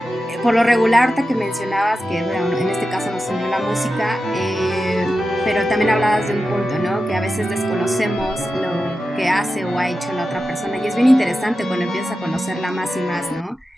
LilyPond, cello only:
\new Staff \with { instrumentName = "Cello" } { \clef bass \time 3/4 \key e \minor \tempo 4 = 94 e2 b,4 | g,8 a,16 b,4~ b,16 a,8 c8 | b,8 a,16 g,16 fis,4 e,8 d,8 | b,8 cis8 b,8 a,8 g,8 a,8 |
ais,8 b,8 cis16 d16 e16 cis16 d4 | b,4 cis8 d8 e8 cis8 | fis8 g8 fis8 e8 d8 e8 | }